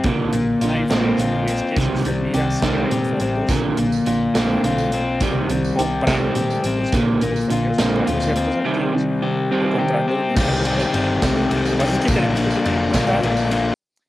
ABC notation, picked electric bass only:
X:1
M:6/8
L:1/8
Q:3/8=70
K:Cm
V:1 name="Picked electric bass" clef=bass
B,,, B,,, B,,, B,,, B,,,2 | C,, C,, C,, C,, B,, =A,,, | B,,, B,,, B,,, B,,, =B,,,2 | C,, C,, C,, C,, B,, =A,,, |
B,,, B,,, B,,, B,,, D,,2 | z6 | C,,2 G,,, C,, C,,2 | B,,,2 F,,, B,,, B,,,2 |]